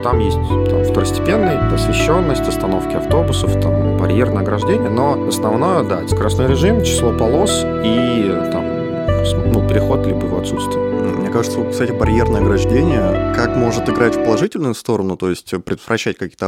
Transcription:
Already playing: B2 D3 G3 B3 D4 G4
0.12 E1 A4
0.49 F#1 D3 F#3 A3 D4 E4 F#4 B4
0.88 D4 E4 F#4
0.99 D5
1.43 F#5
1.50 E5
1.61 A1
2.00 D4 E4 F#4 E5
3.09 F#1 D5
3.46 G1 G2 B2 G3 B3 D4 G4 B4
3.84 B3 D4 A4
4.62 B4
4.98 B3 D4 E4
6.10 F#1 A4
6.47 E1 E3 G3 B3 E4 G4 B4
6.85 B3 E4 F#4
6.98 D5
7.49 E5
7.97 B3 E4 G4 E5
9.08 F#1 D5
9.44 G1 G2 D3 B3 D4 G4
9.82 B3 D4 G4
10.57 B4
10.92 B3 D4 A4
12.03 E1 A4
12.39 F#1 E3 F#3 A3 D4 E4 F#4 B4
12.77 D4 E4 F#4
12.90 D5
13.15 E5
13.89 D4 E4 F#4 D5

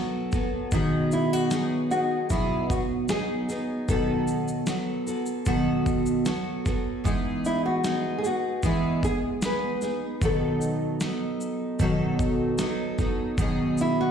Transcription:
Already playing: F#3 B3 F#4 A4
0.31 F#3 B3 F#4 A4, kick, snare, shaker
0.72 B2 D#3 F#3 B3 D#4 G#4, kick, shaker
1.12 E4, shaker
1.33 F#4
1.51 F#3 B3 D#4 G#4, snare, shaker
1.90 F#3 B3 D#4 F#4 G#4, shaker
2.30 B2 F#3 B3 E4 G#4, kick, shaker
2.70 F#4, kick, shaker
3.09 F#3 B3 D#4 G#4, snare, shaker
3.49 F#3 B3 D#4 G#4, snare, shaker
3.88 B2 D#3 F#3 B3 F#4 A4, kick, shaker
4.27 shaker
4.48 shaker
4.67 F#3 B3 F#4 A4, snare, shaker
5.06 F#3 B3 F#4 A4, shaker
5.26 shaker
5.46 B2 D#3 F#3 B3 F#4 A4, kick, shaker
5.86 kick, shaker
6.06 shaker
6.25 F#3 B3 F#4 A4, snare, shaker
6.65 F#3 B3 F#4 A4, kick, snare, shaker
7.04 E3 G#3 B3 D#4 G#4, kick, shaker
7.45 E4, shaker
7.66 F#4
7.84 G#3 B3 D#4 G#4, snare, shaker
8.18 G#4
8.23 B3 D#4 F#4 G#4, shaker
8.62 E3 G#3 B3 E4 G#4, kick, shaker
9.03 G#4, kick, shaker
9.42 G#3 B3 D#4 G#4 B4, snare, shaker
9.82 B3 D#4 G#4, snare, shaker
10.21 B2 D#3 F#3 B3 D#4 A4, kick, shaker
10.61 shaker
11.00 F#3 B3 D#4 A4, snare, shaker
11.41 shaker
11.79 B2 D#3 F#3 B3 D#4 A4, kick, shaker
12.19 kick, shaker
12.58 F#3 B3 D#4 A4, snare, shaker
12.98 F#3 B3 D#4 A4, kick, snare, shaker
13.38 B2 D#3 F#3 B3 D#4 G#4, kick, shaker
13.78 E4, shaker
14.01 F#4

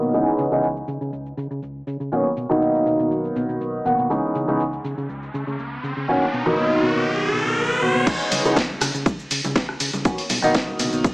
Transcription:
Already playing: D#3 F#3 A#3 B3 D#4
0.02 B2, shaker
0.13 C#2 E3 G#3 B3 C#4 D#4, shaker
0.38 C#3, shaker
0.51 C#3 E3 G#3 B3 C#4 D#4, shaker
0.63 C#2, shaker
0.76 shaker
0.88 C#3, shaker
1.01 C#3, shaker
1.13 C#2, shaker
1.26 shaker
1.37 C#3, shaker
1.51 C#3, shaker
1.62 C#2, shaker
1.87 C#3, shaker
2.00 C#3, shaker
2.12 B1 D#3 F#3 A#3 B3 C#4, shaker
2.37 B2, shaker
2.49 B2 D#3 F#3 A#3 B3 D#4, shaker
2.61 B1, shaker
2.75 shaker
2.86 B2, shaker
2.99 B2, shaker
3.11 B1, shaker
3.25 shaker
3.36 B2, shaker
3.49 B2, shaker
3.61 B1, shaker
3.85 B2 D#3 F#3 A#3 B3 F#4, shaker
3.98 B2, shaker
4.10 C#2 E3 G#3 B3 C#4 D#4, riser, shaker
4.35 C#3, shaker
4.48 C#3 E3 G#3 B3 C#4 D#4, shaker
4.59 C#2, shaker
4.73 shaker
4.84 C#3, shaker
4.98 C#3, shaker
5.09 C#2, shaker
5.23 shaker
5.34 C#3, shaker
5.47 C#3, shaker
5.59 C#2, shaker
5.83 C#3, shaker
5.97 C#3, shaker
6.08 B1 D#3 F#3 A#3 B3 C#4, shaker
6.22 shaker
6.33 B2, shaker
6.46 B2 D#3 F#3 A#3 B3 D#4, shaker
6.58 B1, shaker
6.71 shaker
6.83 B2, shaker
6.96 B2, shaker
7.07 B1, shaker
7.33 B2, shaker
7.46 B2, shaker
7.57 B1, shaker
7.71 shaker
7.82 B2 D#3 F#3 A#3 B3 F#4, shaker
7.95 B2
8.06 E3 G#3 B3 C#4 D#4, kick, crash, ride, tambourine, shaker
8.20 shaker
8.31 C#3, open hi-hat, ride, tambourine, high conga, shaker
8.45 C#3 E3 G#3 B3 C#4 D#4, tambourine, shaker
8.56 C#2, kick, snare, ride, tambourine, shaker
8.70 high conga
8.81 C#3, cross-stick, open hi-hat, ride, tambourine, low conga, shaker
8.94 C#3, tambourine, shaker
9.06 C#2, kick, ride, tambourine, high conga, shaker
9.19 shaker
9.31 C#3, open hi-hat, ride, tambourine, shaker
9.44 C#3, tambourine, high conga, low conga, shaker
9.56 C#2, kick, snare, ride, shaker
9.69 cross-stick
9.80 C#3, open hi-hat, ride, tambourine, shaker
9.93 C#3, tambourine, high conga, shaker
10.05 B1 D#3 F#3 A#3 B3 C#4, kick, ride, tambourine, shaker
10.18 open hi-hat, shaker
10.29 B2, open hi-hat, ride, tambourine, high conga, shaker
10.42 B2 D#3 F#3 A#3 B3 D#4, tambourine, shaker
10.55 B1, kick, snare, ride, shaker
10.68 high conga
10.79 B2, open hi-hat, ride, tambourine, low conga, shaker
10.93 B2, tambourine, shaker
11.04 B1, kick, ride, tambourine, high conga, shaker

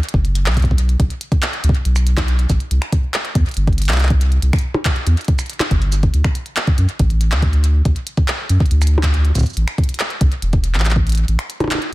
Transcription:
0.03 closed hi-hat
0.09 closed hi-hat
0.14 F#1, kick
0.25 closed hi-hat
0.35 closed hi-hat
0.46 B1, clap, closed hi-hat
0.49 closed hi-hat
0.52 closed hi-hat
0.54 kick, closed hi-hat
0.57 closed hi-hat
0.60 closed hi-hat
0.62 kick, closed hi-hat
0.65 closed hi-hat
0.71 kick
0.78 closed hi-hat
0.89 closed hi-hat
1.00 B1, kick, closed hi-hat
1.10 closed hi-hat
1.21 closed hi-hat
1.32 kick, closed hi-hat
1.43 clap, closed hi-hat
1.53 closed hi-hat
1.64 D2, closed hi-hat
1.69 kick
1.75 closed hi-hat
1.85 B1, closed hi-hat
1.96 finger snap, closed hi-hat, shaker
2.07 closed hi-hat
2.17 kick, clap, closed hi-hat, percussion blips
2.28 closed hi-hat
2.39 closed hi-hat
2.50 A1, kick, closed hi-hat, shaker
2.60 closed hi-hat
2.71 C2, closed hi-hat
2.82 finger snap, closed hi-hat
2.92 kick, closed hi-hat
3.14 clap, closed hi-hat
3.25 closed hi-hat
3.35 E2, kick, closed hi-hat
3.46 closed hi-hat
3.49 closed hi-hat
3.51 closed hi-hat
3.54 G1, closed hi-hat
3.57 closed hi-hat
3.67 kick, closed hi-hat
3.73 closed hi-hat
3.78 closed hi-hat
3.82 closed hi-hat
3.84 closed hi-hat
3.85 clap, closed hi-hat
3.89 C2, clap, closed hi-hat
3.96 clap, closed hi-hat
4.00 clap, closed hi-hat
4.03 clap
4.07 kick, clap, closed hi-hat
4.21 closed hi-hat
4.32 closed hi-hat
4.42 C2, closed hi-hat
4.53 finger snap, kick, closed hi-hat
4.56 closed hi-hat
4.59 closed hi-hat
4.61 closed hi-hat
4.74 percussion blips
4.85 kick, clap, closed hi-hat
4.96 closed hi-hat
5.07 E2, closed hi-hat
5.17 closed hi-hat
5.21 closed hi-hat
5.25 closed hi-hat
5.28 kick, closed hi-hat
5.39 finger snap, closed hi-hat, shaker
5.46 closed hi-hat
5.50 closed hi-hat
5.53 closed hi-hat
5.60 clap, closed hi-hat, percussion blips
5.71 G1, kick, closed hi-hat
5.82 closed hi-hat
5.92 closed hi-hat, shaker
6.03 kick, closed hi-hat
6.14 D2, closed hi-hat
6.24 finger snap, kick, closed hi-hat
6.35 closed hi-hat
6.46 closed hi-hat
6.57 clap, closed hi-hat
6.67 kick, closed hi-hat
6.78 F#2, closed hi-hat
6.89 closed hi-hat
6.99 A1, kick, closed hi-hat
7.10 closed hi-hat
7.21 closed hi-hat
7.32 D2, clap, closed hi-hat
7.42 kick, closed hi-hat
7.53 closed hi-hat
7.64 closed hi-hat
7.85 D2, kick, closed hi-hat
7.96 closed hi-hat
8.07 closed hi-hat
8.17 kick, closed hi-hat
8.28 clap, closed hi-hat
8.49 F#2, closed hi-hat
8.60 kick
8.66 closed hi-hat
8.71 D2, closed hi-hat
8.82 finger snap, closed hi-hat, shaker
8.87 closed hi-hat
8.98 percussion blips
9.03 kick, clap, closed hi-hat
9.14 closed hi-hat
9.25 closed hi-hat
9.35 C2, kick, closed hi-hat, shaker
9.38 kick, shaker
9.41 kick
9.43 kick, closed hi-hat, shaker
9.50 shaker
9.53 A1, closed hi-hat, shaker
9.68 finger snap, closed hi-hat
9.78 kick, closed hi-hat
9.84 closed hi-hat
9.89 closed hi-hat
9.94 closed hi-hat
10.00 clap, closed hi-hat
10.10 closed hi-hat
10.21 C2, kick, closed hi-hat
10.32 closed hi-hat
10.42 E1, closed hi-hat
10.53 kick, closed hi-hat
10.64 closed hi-hat
10.74 A1, clap, closed hi-hat
10.80 clap
10.85 clap, closed hi-hat
10.91 clap
10.96 kick
11.07 closed hi-hat
11.09 closed hi-hat
11.12 closed hi-hat
11.15 closed hi-hat
11.18 closed hi-hat
11.28 A1, closed hi-hat
11.39 finger snap, closed hi-hat
11.50 closed hi-hat
11.60 closed hi-hat, percussion blips
11.64 percussion blips
11.68 clap, closed hi-hat, percussion blips
11.71 percussion blips
11.75 percussion blips
11.78 closed hi-hat, percussion blips

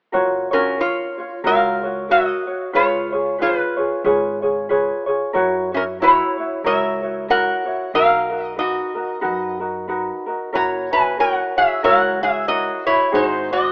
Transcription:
0.12 F#1 F4 F#4 A#4 C#5
0.51 C#4 F4 F#4 A#4 C#5
0.78 F4 A#4 C#5
1.18 F4 C#5
1.44 C#2 F4 F#4 A#4 C#5 F5
1.83 F4 F#4 C#5
2.09 F#4 A#4 C#5 D#5
2.47 F#4 C#5
2.73 C#2 F4 G#4 B4 C#5
3.12 F4 G#4 C#5
3.38 F4 G#4 B4 C#5
3.42 B4
3.77 F4 G#4 C#5
4.04 G#1 F4 G#4 B4 C#5
4.42 F4 G#4 C#5
4.69 F4 G#4 B4 C#5
5.06 F4 G#4 C#5
5.33 F#2 E4 F#4 A#4 C#5
5.72 C#4 E4 F#4 C#5
5.77 A#4
6.00 E4 F#4 A#4 C#5
6.37 E4 F#4 C#5
6.64 C#2 E4 F#4 A#4 C#5 E5
7.02 E4 F#4 C#5
7.29 E4 F#4 A#4 C#5 F#5
7.65 E4 F#4 C#5
7.94 B1 D#4 F#4 A#4 F5
8.29 D#4 F#4 A#4
8.45 D#5
8.56 D#4 F#4 A#4 B4 D#5
8.95 D#4 F#4 A#4
9.21 F#2 D#4 F#4 A#4 B4
9.59 D#4 F#4 A#4
9.88 D#4 F#4 A#4 B4
10.26 D#4 F#4 A#4
10.53 F#1 E4 F#4 A#4 C#5 A#5
10.91 E4 F#4 B4 C#5 G#5
11.17 E4 F#4 A#4 C#5 F#5
11.56 E4 F#4 G#4 C#5 E5
11.83 C#2 E4 F#4 A#4 C#5 F#5
12.20 E4 F#4 G#4 C#5 E5
12.48 E4 F#4 A#4 C#5 D#5
12.86 E4 F#4 C#5
13.12 G#1 D#4 F#4 G#4 C5
13.51 D#4 F#4 C5 D#5

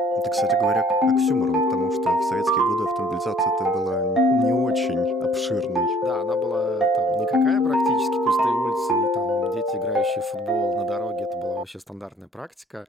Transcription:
Already playing: F4 C5 A5
0.00 F5
0.11 C5
0.25 F5
0.37 C5 G5
0.49 F5
0.63 C5 A5
0.76 F5 G5
0.90 C5 A5
1.02 C4 G5
1.15 G4
1.28 A#4
1.41 G4
1.54 A#4 A5
1.67 G4
1.80 A#4
1.94 G4
2.06 E5 A#5
2.20 G4
2.33 A#4
2.47 G4 D6
2.59 F4 C6
2.73 A4
2.86 F5
2.99 A4
3.13 F5
3.26 A4
3.38 F5 A5
3.52 A4
3.65 A#4 G5
3.78 A#4
3.91 D5
4.04 A#4
4.16 C4 F5
4.30 G4
4.43 C5
4.57 G4
4.70 C5 E5
4.83 G4
4.97 C5
5.10 G4
5.23 C5
5.36 G4
5.50 C5
5.63 G4
5.76 F4 A5
5.89 A4
6.02 C5
6.15 A4
6.28 C5
6.41 A4
6.54 C5
6.67 A4
6.81 C5 F5
6.94 A4
7.07 C5
7.20 A4
7.33 C4 G5
7.46 G4
7.60 A#4
7.73 G4 A#5
7.86 A#4 A5
7.99 G4
8.12 A#4
8.25 G4 C6
8.39 E5 A#5
8.52 G4
8.65 A#4
8.78 G4
8.90 F4 A5
9.03 C5
9.16 F5
9.29 C5
9.43 A#4
9.56 D5
9.68 G5
9.81 D5
9.95 C5 G5
10.09 E5
10.22 G5
10.35 E5
10.48 F4 F5
10.62 C5
10.76 F5
10.89 C5
11.03 F5
11.16 C5
11.30 F5
11.44 C5
11.57 A5

